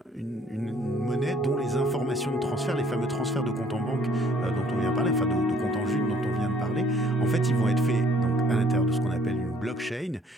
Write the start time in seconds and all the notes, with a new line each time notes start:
0.05 C#3 B3 F#4 G#4
1.70 A3 E4
3.36 B2 A#3 D#4 F#4
5.01 G#3
6.67 B2 A#3 D#4 F#4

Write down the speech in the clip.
une, monnaie dont les informations de transfert, les fameux transferts de compte en banque euh, dont on vient de parler, enfin de, de compte en june dont on vient de parler, en fait, ils vont être faits donc à l'intérieur de ce qu'on appelle une blockchain,